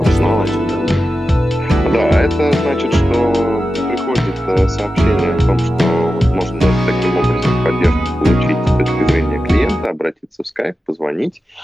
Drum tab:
CC |----------------|----------------|x---------------|
HH |x-xxx-xxx-xxx-xx|x-xxxxxxxxxxx-xx|x-xxx-xxx-xxx-xx|
SD |----o----o--o---|----o----o--o---|----o----o--o---|
BD |o-----o-o-o---o-|------o-o-o---o-|o-----o-o-o---o-|